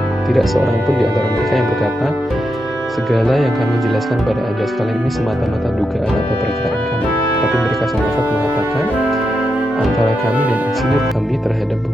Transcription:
Already playing: C3 B3 E4 G4 A4
0.12 G4
0.42 G2 D4 G4 B4, frame drum
1.06 D5
1.36 D3 A3 D4 F#4 B4, frame drum
1.68 frame drum
1.99 A4
2.30 C3 C4 E4 G4, frame drum
2.93 B4
3.24 D3 A3 C4 D4 F#4 A4, frame drum
3.55 frame drum
3.87 F#4
4.18 G3 B3 G4, frame drum
5.14 G2 B3 D4 G4, frame drum
5.46 frame drum
6.06 G2 B3 D4 G4, frame drum
6.10 B3
6.72 B4
7.01 C3 C4 E4 G4 A4, frame drum
7.35 frame drum
7.51 F#4
7.67 G4
7.83 E4
7.93 D3 A3 D4 F#4, frame drum
7.98 D3 D4
8.14 E4
8.29 D4
8.46 E4
8.61 F#4
8.87 A2 A3 C4 E4
8.91 C4 E4, frame drum
9.22 frame drum
9.54 G4
9.70 F#4
9.81 G2 B3 D4 G4, frame drum
9.85 G2 D4 G4
10.16 B4
10.32 A4
10.48 B4
10.63 G4
10.74 C4 E4 G4
10.78 C3 C4 E4 A4, frame drum

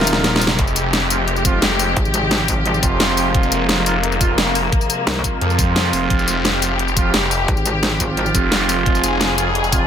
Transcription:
Already playing: D#1 C3 F3 G#3 C4 F4 A#4
0.01 snare
0.07 closed hi-hat, tambourine
0.13 snare
0.24 snare, closed hi-hat
0.33 F3 C4 F4, snare
0.41 open hi-hat, tambourine
0.47 snare
0.59 F1 G4, kick, closed hi-hat
0.67 tambourine
0.76 closed hi-hat, tambourine
0.93 snare, closed hi-hat, tambourine
1.10 F3 C4 F4, closed hi-hat, tambourine
1.28 closed hi-hat
1.36 tambourine
1.45 F3 C4 F4, kick, closed hi-hat, tambourine
1.62 snare, closed hi-hat
1.79 open hi-hat, tambourine
1.97 G#1, kick, closed hi-hat
2.05 tambourine
2.14 closed hi-hat, tambourine
2.31 snare, closed hi-hat, tambourine
2.48 F3 C4 F4, kick, closed hi-hat, tambourine
2.66 closed hi-hat
2.74 tambourine
2.83 F1, kick, closed hi-hat, tambourine
3.00 snare, closed hi-hat
3.17 open hi-hat, tambourine
3.34 F1 A#3, kick, closed hi-hat
3.43 tambourine
3.52 closed hi-hat, tambourine
3.69 snare, closed hi-hat, tambourine
3.86 F3 C4 F4, closed hi-hat, tambourine
4.03 closed hi-hat
4.12 tambourine
4.21 F3 C4 F4, kick, closed hi-hat, tambourine
4.38 snare, closed hi-hat
4.55 open hi-hat, tambourine
4.72 kick, closed hi-hat
4.81 tambourine
4.90 closed hi-hat, tambourine
5.07 C2, snare, closed hi-hat, tambourine
5.24 F3 C4 F4, kick, closed hi-hat, tambourine
5.41 F2, closed hi-hat
5.50 tambourine
5.59 kick, closed hi-hat, tambourine
5.76 snare, closed hi-hat
5.93 F1, open hi-hat, tambourine
6.10 F1 G4, kick, closed hi-hat
6.19 tambourine
6.28 closed hi-hat, tambourine
6.45 snare, closed hi-hat, tambourine
6.62 F3 C4 F4, closed hi-hat, tambourine
6.79 closed hi-hat
6.88 tambourine
6.97 F3 C4 F4, kick, closed hi-hat, tambourine
7.14 snare, closed hi-hat
7.31 open hi-hat, tambourine
7.48 G#1, kick, closed hi-hat
7.57 tambourine
7.66 closed hi-hat, tambourine
7.83 snare, closed hi-hat, tambourine
8.00 F3 C4 F4, kick, closed hi-hat, tambourine
8.17 closed hi-hat
8.26 tambourine
8.35 F1, kick, closed hi-hat, tambourine
8.52 snare, closed hi-hat
8.69 open hi-hat, tambourine
8.86 F1 G#4, kick, closed hi-hat
8.95 tambourine
9.04 closed hi-hat, tambourine
9.21 snare, closed hi-hat, tambourine
9.38 F3 C4 F4, closed hi-hat, tambourine
9.55 closed hi-hat
9.64 tambourine
9.72 F3 C4 F4, kick, closed hi-hat, tambourine

